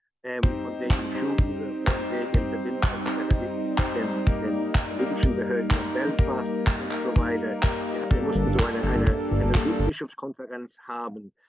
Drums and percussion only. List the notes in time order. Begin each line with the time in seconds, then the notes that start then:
0.43 kick
0.90 kick, clap
1.38 kick
1.87 kick, clap
2.34 kick
2.83 kick, clap
3.07 clap
3.31 kick
3.78 kick, clap
4.27 kick
4.75 kick, clap
5.23 kick
5.70 kick, clap
6.19 kick
6.67 kick, clap
6.91 clap
7.16 kick
7.63 kick, clap
8.11 kick
8.59 kick, clap
9.07 kick
9.55 kick, clap